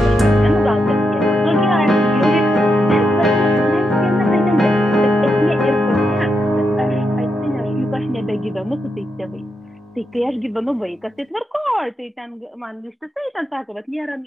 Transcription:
Already playing: analog synth bass G#1, analog synth pad A#2 G#3 C#4, grand piano A#3 C#4 F4 G#4 A#4
0.19 analog synth bass G#1, grand piano G#2 G#3 C4 D#4 G#4, analog synth pad C3 G#3 D#4, closed hi-hat
0.86 grand piano G#3 C4 D#4 G#4
1.20 grand piano G#3 C4 D#4 G#4
1.54 grand piano G#3 C4 D#4 G4
1.88 grand piano G#3 C4 D#4 G#4
2.21 grand piano G#3 C4 D#4 G#4
2.55 grand piano G#3 C4 D#4 G#4
2.89 grand piano G#2 G#3 C4 D#4 G#4
3.23 grand piano G#3 C4 D#4 G#4
3.57 grand piano G#3 C4 D#4 G#4
3.90 grand piano G#3 C4 D#4 A#4
4.24 grand piano G#3 C4 D#4 F4
4.58 grand piano G#3 C4 D#4 G#4
4.92 grand piano G#3 C4 D#4 G#4
5.26 grand piano G#3 C4 D#4 G#4
5.58 grand piano G#3 C4 D#4 G#4
5.90 grand piano G#1 G#3 C4, analog synth pad C3 G#3 D#4
5.95 grand piano D#4 G#4

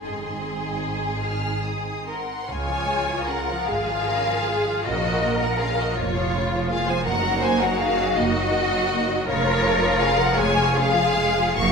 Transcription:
Already playing: double bass section G#1, cello section G#2, viola section C4 D#4, violin section G#4 C6
1.23 violin section F6
1.64 violin section D#6
2.07 violin section A#4 F#5 C6
2.47 double bass section C#2, viola section C#3 F4, cello section F4, violin section C#5 G#5
2.68 viola section F3
2.88 viola section G#3
3.08 viola section F3
3.26 viola section C#3, violin section A#4 F#5
3.49 viola section F3
3.65 double bass section G#1, viola section G#3, violin section G#4 F5, cello section G#4
3.88 viola section F3
4.06 viola section C#3, cello section A#4
4.29 viola section F3
4.46 viola section G#3, cello section G#4
4.67 viola section F3
4.83 double bass section A#1, viola section C#3, violin section F#4 D#5, cello section A#4
5.05 viola section F3
5.23 viola section A#3
5.39 viola section F3, violin section A#4 F#5
5.58 viola section C#3, violin section G#4 F5
5.78 viola section F3, violin section F#4 D#5
5.93 violin section F4, cello section F4
5.97 double bass section F1, viola section A#3, violin section C#5
6.16 viola section F3
6.35 viola section C#3
6.53 viola section F3
6.68 viola section A#3, violin section G#4 F5
6.87 viola section F3, violin section C5 G#5
7.04 double bass section F#1, viola section D#3 D#4, cello section F#4, violin section A#4 F#5
7.23 viola section F#3
7.41 viola section A#3, violin section C5 G#5
7.59 viola section F#3, violin section A#4 F#5
7.77 viola section D#3, violin section G#4 F5
7.97 viola section F#3
8.15 double bass section F#1, viola section A#3, violin section F#4 D#5
8.34 viola section F#3
8.52 viola section D#3
8.71 viola section F#3
8.90 viola section A#3
9.09 viola section F#3
9.27 double bass section F1, viola section C#3 F4, violin section F4 C#5, cello section A#4
9.45 viola section F3
9.63 viola section G#3
9.81 viola section F3
9.99 viola section C#3, violin section G#4 F5
10.17 viola section F3, violin section A#4 F#5
10.36 double bass section F1, viola section G#3, cello section G#4, violin section C#5 G#5
10.56 viola section F3
10.75 viola section C#3, violin section G#4 F5
10.96 viola section F3
11.17 viola section G#3
11.37 viola section F3
11.55 double bass section F#1, viola section D#3 D#4, cello section F#4, violin section F5 C#6

